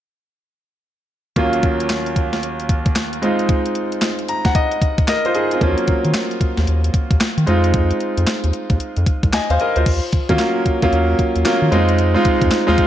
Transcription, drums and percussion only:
1.36 kick, closed hi-hat
1.53 closed hi-hat
1.63 kick, closed hi-hat
1.80 closed hi-hat
1.90 snare, clap, closed hi-hat
2.06 closed hi-hat
2.16 kick, closed hi-hat
2.33 snare, closed hi-hat
2.43 closed hi-hat
2.60 closed hi-hat
2.69 kick, closed hi-hat
2.86 kick, closed hi-hat
2.96 snare, clap, closed hi-hat
3.13 closed hi-hat
3.23 closed hi-hat
3.39 closed hi-hat
3.49 kick, closed hi-hat
3.66 closed hi-hat
3.75 closed hi-hat
3.92 closed hi-hat
4.02 snare, clap, closed hi-hat
4.19 closed hi-hat
4.28 closed hi-hat
4.45 kick, snare, closed hi-hat
4.55 kick, closed hi-hat
4.71 closed hi-hat
4.82 kick, closed hi-hat
4.98 kick, closed hi-hat
5.08 snare, clap, closed hi-hat
5.25 closed hi-hat
5.35 closed hi-hat
5.51 closed hi-hat
5.61 kick, closed hi-hat
5.78 closed hi-hat
5.87 kick, closed hi-hat
6.05 closed hi-hat
6.14 snare, clap, closed hi-hat
6.31 closed hi-hat
6.41 kick, closed hi-hat
6.57 snare, closed hi-hat
6.67 closed hi-hat
6.84 closed hi-hat
6.94 kick, closed hi-hat
7.11 kick, closed hi-hat
7.21 snare, clap, closed hi-hat
7.38 closed hi-hat
7.47 closed hi-hat
7.64 closed hi-hat
7.74 kick, closed hi-hat
7.91 closed hi-hat
8.00 closed hi-hat
8.17 closed hi-hat
8.27 snare, clap, closed hi-hat
8.44 closed hi-hat
8.53 closed hi-hat
8.70 kick, closed hi-hat
8.80 closed hi-hat
8.96 closed hi-hat
9.06 kick, closed hi-hat
9.23 kick, closed hi-hat
9.33 snare, clap, closed hi-hat
9.50 closed hi-hat
9.60 closed hi-hat
9.76 closed hi-hat
9.86 kick, closed hi-hat, crash
10.12 kick, closed hi-hat
10.29 kick, closed hi-hat
10.39 snare, clap, closed hi-hat
10.66 kick, closed hi-hat
10.82 kick, closed hi-hat
10.93 closed hi-hat
11.19 kick, closed hi-hat
11.36 closed hi-hat
11.45 snare, clap, closed hi-hat
11.72 closed hi-hat
11.89 closed hi-hat
11.98 closed hi-hat
12.25 kick, closed hi-hat
12.41 kick, closed hi-hat
12.51 snare, clap, closed hi-hat
12.78 kick, closed hi-hat

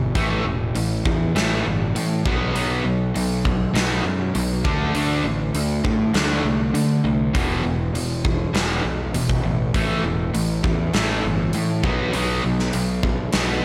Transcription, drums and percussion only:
0.15 kick, open hi-hat
0.75 open hi-hat
1.05 kick
1.36 snare, open hi-hat
1.96 open hi-hat
2.26 kick
2.56 open hi-hat
3.16 open hi-hat
3.45 kick
3.75 snare, open hi-hat
4.35 open hi-hat
4.65 kick
4.95 open hi-hat
5.55 open hi-hat
5.85 kick
6.14 snare, open hi-hat
6.75 open hi-hat
7.35 kick, open hi-hat
7.95 open hi-hat
8.25 kick
8.55 snare, open hi-hat
9.14 open hi-hat
9.29 kick
9.74 kick, open hi-hat
10.35 open hi-hat
10.64 kick
10.94 snare, open hi-hat
11.53 open hi-hat
11.84 kick
12.13 open hi-hat
12.59 snare
12.73 open hi-hat
13.03 kick
13.33 snare, open hi-hat

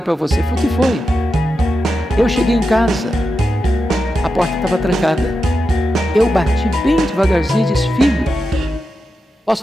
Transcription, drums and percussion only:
0.31 kick, closed hi-hat
0.57 closed hi-hat
0.82 snare, closed hi-hat
1.08 kick, closed hi-hat
1.33 kick, closed hi-hat
1.59 kick, closed hi-hat
1.85 snare, closed hi-hat
2.10 kick, closed hi-hat
2.36 closed hi-hat
2.62 closed hi-hat
2.88 snare, closed hi-hat
3.13 kick, closed hi-hat
3.38 kick, closed hi-hat
3.64 kick, closed hi-hat
3.90 snare, closed hi-hat
4.15 kick, closed hi-hat
4.41 closed hi-hat
4.67 closed hi-hat
4.92 snare, closed hi-hat
5.17 kick, closed hi-hat
5.43 kick, closed hi-hat
5.69 kick, closed hi-hat
5.95 snare, closed hi-hat
6.20 closed hi-hat
6.46 kick, closed hi-hat
6.72 closed hi-hat
6.98 snare, closed hi-hat
7.23 kick, closed hi-hat
7.49 closed hi-hat
7.75 kick, closed hi-hat
8.01 snare, closed hi-hat
8.26 kick, open hi-hat
8.52 kick, crash

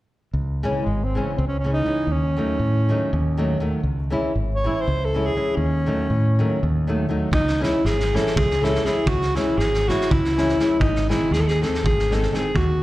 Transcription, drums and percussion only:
7.33 kick
7.48 snare
7.63 snare
7.85 snare
8.00 snare
8.15 snare
8.26 snare
8.37 kick
8.51 snare
8.64 snare
8.75 snare
8.86 snare
9.07 kick
9.22 snare
9.36 snare
9.59 snare
9.74 snare
9.89 snare
10.01 snare
10.11 kick
10.25 snare
10.38 snare
10.49 snare
10.60 snare
10.81 kick
10.95 snare
11.10 snare
11.33 snare
11.48 snare
11.62 snare
11.74 snare
11.86 kick
11.99 snare
12.12 snare
12.23 snare
12.34 snare
12.56 kick

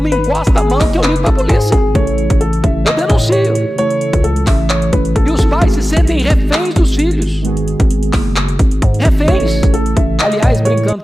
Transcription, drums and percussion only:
0.12 closed hi-hat
0.24 closed hi-hat
0.35 closed hi-hat
0.47 kick, closed hi-hat
0.58 closed hi-hat
0.70 closed hi-hat
0.81 kick, clap, open hi-hat
1.03 clap, closed hi-hat
1.16 closed hi-hat
1.26 kick, closed hi-hat
1.39 closed hi-hat
1.49 kick, closed hi-hat
1.61 closed hi-hat
1.72 kick, closed hi-hat
1.95 kick, closed hi-hat
2.07 closed hi-hat
2.18 closed hi-hat
2.30 kick, closed hi-hat
2.41 closed hi-hat
2.53 closed hi-hat
2.64 kick, closed hi-hat
2.87 clap, closed hi-hat
2.99 closed hi-hat
3.10 kick, closed hi-hat
3.22 closed hi-hat
3.32 closed hi-hat
3.45 closed hi-hat
3.55 closed hi-hat
3.78 closed hi-hat
3.90 closed hi-hat
4.01 closed hi-hat
4.13 kick, closed hi-hat
4.24 closed hi-hat
4.36 closed hi-hat
4.47 kick, clap, open hi-hat
4.70 clap, closed hi-hat
4.82 closed hi-hat
4.93 kick, closed hi-hat
5.05 closed hi-hat
5.16 kick, closed hi-hat
5.28 closed hi-hat
5.39 kick, closed hi-hat
5.62 kick, closed hi-hat
5.74 closed hi-hat
5.84 closed hi-hat
5.97 kick, closed hi-hat
6.07 closed hi-hat
6.20 closed hi-hat
6.30 kick, closed hi-hat
6.53 clap, closed hi-hat
6.65 closed hi-hat
6.76 kick, closed hi-hat
6.88 closed hi-hat
6.99 closed hi-hat
7.11 closed hi-hat
7.22 closed hi-hat
7.45 closed hi-hat
7.57 closed hi-hat
7.68 closed hi-hat
7.80 kick, closed hi-hat
7.91 closed hi-hat
8.03 closed hi-hat
8.13 kick, clap, open hi-hat
8.36 clap, closed hi-hat
8.48 closed hi-hat
8.59 kick, closed hi-hat
8.71 closed hi-hat
8.82 kick, closed hi-hat
8.94 closed hi-hat
9.05 kick, closed hi-hat
9.28 kick, closed hi-hat
9.40 closed hi-hat
9.51 closed hi-hat
9.63 kick, closed hi-hat
9.74 closed hi-hat
9.86 closed hi-hat
9.97 kick, closed hi-hat
10.20 clap, closed hi-hat
10.32 closed hi-hat
10.43 kick, closed hi-hat
10.55 closed hi-hat
10.65 closed hi-hat
10.78 closed hi-hat
10.88 closed hi-hat

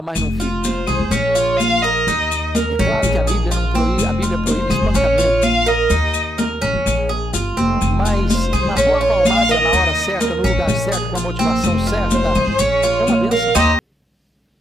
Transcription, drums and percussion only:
0.15 high conga, claves, maracas
0.41 high conga, maracas
0.64 high conga, maracas
0.87 claves, maracas
1.12 high conga, maracas
1.36 high conga, maracas
1.58 high conga, claves, maracas
1.84 high conga, maracas
2.08 high conga, maracas
2.31 high conga, claves, maracas
2.55 high conga, maracas
2.79 maracas
3.03 high conga, claves, maracas
3.27 high conga, maracas
3.51 high conga, maracas
3.75 high conga, maracas
3.99 high conga, claves, maracas
4.23 high conga, maracas
4.47 high conga, maracas
4.70 claves, maracas
4.95 high conga, maracas
5.19 high conga, maracas
5.42 high conga, claves, maracas
5.67 high conga, maracas
5.90 high conga, maracas
6.14 high conga, claves, maracas
6.39 high conga, maracas
6.63 high conga, maracas
6.86 high conga, claves, maracas
7.11 high conga
7.34 high conga, maracas
7.58 high conga, maracas
7.81 high conga, claves, maracas
8.06 high conga, maracas
8.30 high conga, maracas
8.53 claves, maracas
8.78 high conga, maracas
9.01 high conga
9.25 high conga, claves, maracas
9.49 high conga, maracas
9.73 high conga, maracas
9.97 high conga, claves
10.21 high conga, maracas
10.46 high conga, maracas
10.68 high conga, claves, maracas
10.93 high conga, maracas
11.17 high conga, maracas
11.40 high conga, maracas
11.64 high conga, claves, maracas
11.89 high conga
12.11 high conga, maracas
12.35 claves, maracas
12.59 high conga, maracas
12.83 high conga, maracas
13.07 high conga, claves, maracas
13.31 high conga, maracas
13.55 high conga, claves, maracas

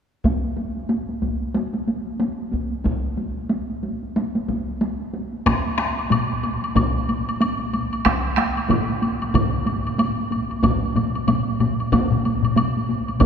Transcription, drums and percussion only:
0.24 taiko, taiko high
0.45 taiko high
0.57 taiko high
0.76 taiko high
0.89 taiko high
1.09 taiko high
1.22 taiko, taiko high
1.41 taiko high
1.54 taiko high
1.74 taiko high
1.88 taiko high
2.07 taiko high
2.20 taiko high
2.39 taiko high
2.52 taiko, taiko high
2.71 taiko high
2.84 taiko, taiko high
3.04 taiko high
3.17 taiko high
3.37 taiko high
3.49 taiko high
3.70 taiko high
3.83 taiko high
4.03 taiko high
4.16 taiko high
4.35 taiko high
4.48 taiko, taiko high
4.68 taiko high
4.81 taiko high
5.00 taiko high
5.14 taiko high
5.33 taiko high
5.46 taiko rim, taiko, taiko high, high woodblock
5.66 taiko high
5.78 taiko rim, taiko high, high woodblock
5.98 taiko high, high woodblock
6.10 taiko low-mid, taiko high, high woodblock
6.30 taiko high
6.43 taiko high, high woodblock
6.62 taiko high, high woodblock
6.75 taiko, taiko low-mid, taiko high, high woodblock
7.09 taiko high, high woodblock
7.28 taiko high, high woodblock
7.41 taiko high, high woodblock
7.60 taiko high
7.73 taiko high, high woodblock
7.93 taiko high, high woodblock
8.05 taiko rim, taiko, taiko high, high woodblock
8.25 taiko high
8.37 taiko rim, taiko high, high woodblock
8.57 taiko high, high woodblock
8.69 taiko mid, taiko high, high woodblock
8.89 taiko high
9.02 taiko high, high woodblock
9.22 taiko high, high woodblock
9.34 taiko, taiko mid, taiko high, high woodblock
9.66 taiko high, high woodblock
9.85 taiko high, high woodblock
9.98 taiko high, high woodblock
10.18 taiko high
10.31 taiko high, high woodblock
10.50 taiko high, high woodblock
10.63 taiko, taiko low-mid, taiko high, high woodblock
10.82 taiko high
10.96 taiko low-mid, taiko high, high woodblock
11.15 taiko high, high woodblock
11.27 taiko low-mid, taiko high, high woodblock
11.48 taiko high
11.60 taiko low-mid, taiko high, high woodblock
11.80 taiko high, high woodblock
11.92 taiko, taiko high, high woodblock
12.11 taiko low-mid
12.25 taiko high, high woodblock
12.42 taiko low-mid, taiko high, high woodblock
12.56 taiko low-mid, taiko high, high woodblock
12.76 taiko high
12.89 taiko high
13.08 taiko high, high woodblock
13.20 taiko, taiko low-mid, taiko mid, taiko high, high woodblock

